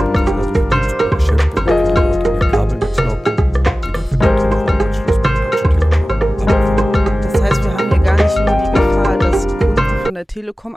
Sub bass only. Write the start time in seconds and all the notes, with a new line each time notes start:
0.15 F1
0.55 G1
1.12 D2
1.56 G1
1.68 F1
2.41 G#1
2.81 F1
3.38 C2
3.83 F1
4.11 G1
4.23 G#1
4.68 G1
5.08 G#1
5.65 D#2
6.09 G#1
6.37 G1
6.49 G#1
6.94 G1
7.34 G#1
7.91 D#2
8.35 G#1
8.64 F1
8.76 G1
9.21 F1
9.61 G1